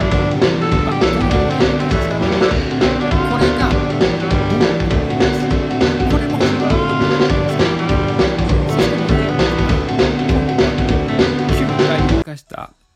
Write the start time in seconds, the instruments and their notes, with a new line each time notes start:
Already playing: clean electric guitar F#3
0.00 steel-string acoustic guitar G3 C#4 E4, tenor saxophone D4, kick, ride
0.11 upright bass G1, steel-string acoustic guitar G2 D3 F3 G3 B3 G4, kick, ride
0.31 steel-string acoustic guitar F3 G3 B3 G4, muted upright bass stroke, ride
0.42 upright bass F1, clean electric guitar G2 E3, steel-string acoustic guitar F3 G3 B3 G4, snare, ride
0.61 steel-string acoustic guitar F3 G3 B3 G4, tenor saxophone A4, muted upright bass stroke, ride
0.71 upright bass D2, steel-string acoustic guitar G2 D3 F3 G3 B3 G4, kick, ride
0.90 steel-string acoustic guitar F3 G3 B3 G4, tenor saxophone G4, ride
1.00 upright bass B1, clean electric guitar G2 E3, steel-string acoustic guitar F3 G3 B3 G4, tenor saxophone A4, snare, ride
1.20 steel-string acoustic guitar F3 G3 B3 G4, tenor saxophone G4, kick, ride
1.30 upright bass D2, steel-string acoustic guitar D3 A3 C4 F#4, tenor saxophone D4, kick, ride
1.50 steel-string acoustic guitar A3 C4 F#4, tenor saxophone C4, ride
1.60 upright bass C2, steel-string acoustic guitar D3 A3 C4 F#4, clean electric guitar B3, tenor saxophone D4, snare, ride
1.80 steel-string acoustic guitar A3 C4 F#4, tenor saxophone C4, ride
1.90 upright bass C#2, steel-string acoustic guitar A2 E3 G3 C#4 E4, tenor saxophone A3, kick, ride
2.10 steel-string acoustic guitar G3 C#4 E4, tenor saxophone G#3, ride
2.20 upright bass E2, clean electric guitar A2 F#3, steel-string acoustic guitar E3 G3 C#4 E4, tenor saxophone G3, snare
2.30 snare
2.40 tenor saxophone D3, steel-string acoustic guitar G3 C#4 E4, muted upright bass stroke, snare
2.51 upright bass D2, steel-string acoustic guitar D3 A3 C4 F#4, kick, crash
2.70 steel-string acoustic guitar A3 C4 F#4, ride
2.80 upright bass B1, steel-string acoustic guitar D3 A3 C4 F#4, clean electric guitar B3, tenor saxophone C4, snare, ride
3.00 steel-string acoustic guitar A3 C4 F#4, tenor saxophone D4, ride
3.11 upright bass C2, steel-string acoustic guitar D3 A3 C4 F#4, tenor saxophone F4, kick, ride
3.30 steel-string acoustic guitar A3 C4 F#4, muted upright bass stroke, ride
3.40 upright bass D2, steel-string acoustic guitar D3 A3 C4 F#4, clean electric guitar B3, snare, ride
3.59 steel-string acoustic guitar A3 C4 F#4, kick, ride
3.69 upright bass G1, steel-string acoustic guitar G2 D3 F3 G3 B3 G4, tenor saxophone D4, kick, ride
3.90 steel-string acoustic guitar F3 G3 B3 G4, tenor saxophone A3, muted upright bass stroke, ride
4.01 upright bass A1, clean electric guitar G2 E3, steel-string acoustic guitar F3 G3 B3 G4, tenor saxophone G3, snare, ride
4.20 steel-string acoustic guitar F3 G3 B3 G4, tenor saxophone G3, muted upright bass stroke, ride
4.30 upright bass B1, steel-string acoustic guitar G2 D3 F3 G3 B3 G4, kick, ride
4.50 steel-string acoustic guitar F3 G3 B3 G4, muted upright bass stroke, ride
4.60 upright bass C2, clean electric guitar G2 E3, steel-string acoustic guitar F3 G3 B3 G4, snare, ride
4.80 steel-string acoustic guitar F3 G3 B3 G4, kick, ride
4.90 upright bass D2, steel-string acoustic guitar D3 A3 C4 F#4, kick, ride
5.10 steel-string acoustic guitar A3 C4 F#4, ride
5.20 upright bass C2, steel-string acoustic guitar D3 A3 C4 F#4, clean electric guitar B3, snare, ride
5.39 steel-string acoustic guitar A3 C4 F#4, ride
5.50 steel-string acoustic guitar D3 A3 C4 F#4, kick, ride
5.69 steel-string acoustic guitar A3 C4 F#4, ride
5.79 upright bass E2, steel-string acoustic guitar D3 A3 C4 F#4, clean electric guitar B3, snare, ride
5.98 steel-string acoustic guitar A3 C4 F#4, kick, ride
6.09 steel-string acoustic guitar D3 A3 C4 F#4, kick, ride
6.28 steel-string acoustic guitar A3 C4 F#4, ride
6.39 upright bass G2, steel-string acoustic guitar D3 A3 C4 F#4, clean electric guitar B3, tenor saxophone C4, snare, ride
6.58 steel-string acoustic guitar A3 C4 F#4, tenor saxophone D4, ride
6.69 upright bass A2, steel-string acoustic guitar D3 A3 C4 F#4, tenor saxophone F4, kick, ride
6.89 steel-string acoustic guitar A3 C4 F#4, muted upright bass stroke, ride
6.99 upright bass F#2, steel-string acoustic guitar D3 A3 C4, clean electric guitar B3, snare
7.10 snare
7.19 steel-string acoustic guitar A3 C4 F#4, muted upright bass stroke, snare
7.29 steel-string acoustic guitar G2 D3 F3 G3 B3 G4, upright bass G2, tenor saxophone D4, kick, ride
7.49 steel-string acoustic guitar F3 G3 B3 G4, tenor saxophone A3, ride
7.58 upright bass F2, clean electric guitar G2 E3, steel-string acoustic guitar F3 G3 B3 G4, tenor saxophone G3, snare, ride
7.78 steel-string acoustic guitar F3 G3 B3 G4, tenor saxophone G3, ride
7.89 upright bass D2, steel-string acoustic guitar G2 D3 F3 G3 B3 G4, kick, ride
8.08 steel-string acoustic guitar F3 G3 B3 G4, ride
8.18 upright bass C2, clean electric guitar G2 E3, steel-string acoustic guitar F3 G3 B3 G4, snare, ride
8.37 steel-string acoustic guitar F3 G3 B3 G4, kick, ride
8.48 upright bass B1, steel-string acoustic guitar G2 D3 F3 G3 B3 G4, kick, ride
8.67 steel-string acoustic guitar F3 G3 B3 G4, tenor saxophone A3, ride
8.77 upright bass A1, clean electric guitar G2 E3, steel-string acoustic guitar F3 G3 B3, tenor saxophone B3, snare, ride
8.98 steel-string acoustic guitar F3 G3 B3 G4, muted upright bass stroke, ride
9.08 upright bass G1, steel-string acoustic guitar G2 D3 F3 G3 B3 G4, tenor saxophone A3, kick, ride
9.28 steel-string acoustic guitar F3 G3 B3 G4, tenor saxophone B3, ride
9.38 upright bass B1, clean electric guitar G2 E3, steel-string acoustic guitar F3 G3 B3, snare, ride
9.42 steel-string acoustic guitar G4
9.58 steel-string acoustic guitar F3 G3 B3 G4, kick, ride
9.68 upright bass D2, steel-string acoustic guitar D3 A3 C4 F#4, kick, ride
9.87 steel-string acoustic guitar A3 C4 F#4, ride
9.98 upright bass C2, steel-string acoustic guitar D3 A3 C4 F#4, clean electric guitar B3, snare, ride
10.17 steel-string acoustic guitar A3 C4 F#4, ride
10.28 upright bass D2, steel-string acoustic guitar D3 A3 C4 F#4, kick, ride
10.47 steel-string acoustic guitar A3 C4 F#4, ride
10.58 upright bass C2, steel-string acoustic guitar D3 A3 C4 F#4, clean electric guitar B3, snare, ride
10.77 steel-string acoustic guitar A3 C4 F#4, kick, ride
10.87 upright bass D2, steel-string acoustic guitar D3 A3 C4 F#4, kick, ride
11.07 tenor saxophone A3, steel-string acoustic guitar A3 C4 F#4, ride
11.18 upright bass E2, steel-string acoustic guitar D3 A3 C4 F#4, tenor saxophone B3, clean electric guitar B3, snare, ride
11.38 steel-string acoustic guitar A3 C4 F#4, muted upright bass stroke, ride
11.49 steel-string acoustic guitar D3 A3 C4 F#4, tenor saxophone A3, kick, ride
11.68 steel-string acoustic guitar A3 C4 F#4, tenor saxophone C4, ride
11.78 upright bass G2, steel-string acoustic guitar D3 A3 C4 F#4, clean electric guitar B3, snare, ride
11.98 steel-string acoustic guitar A3 C4 F#4, kick, ride
12.08 steel-string acoustic guitar A2 E3 G3 C#4 E4, upright bass A2, kick, ride